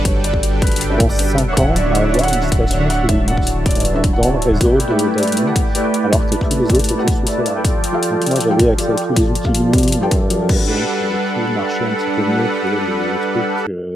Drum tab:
CC |--------------------------------|--------------------------------|--------------------------------|--------------------------------|
HH |x---x---x---xxxxx---x---x---x---|x---x---x---xxxxx---x---x---x---|x---x---x---xxxxx---x---x---x---|x---x---x---xxxxx---x---x---x---|
BD |o-----o-----o-------o-----------|o-------------------o-----------|o-----o-----o-------o-----------|o-------------------o-----------|

CC |--------------------------------|--------------------------------|----------------------------x---|--------------------------------|
HH |x---x---x---xxxxx---x---x---x---|x---x---x---xxxxx---x---x---x---|x---x---x---xxxxx---x---x-------|--------------------------------|
BD |o-----o-----o-------o-----------|o-------------------o-----------|o-----o-----o-------o-------o---|--------------------------------|

CC |--------------------------------|
HH |--------------------------------|
BD |--------------------------------|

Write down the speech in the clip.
je pense, cinq ans à avoir une station sous Linux euh, dans le réseau d'admin, alors que tous les autres étaient sous Solaris. Donc moi j'avais accès à tous les outils GNU, euh, donc euh, tout marchait un petit peu mieux que les trucs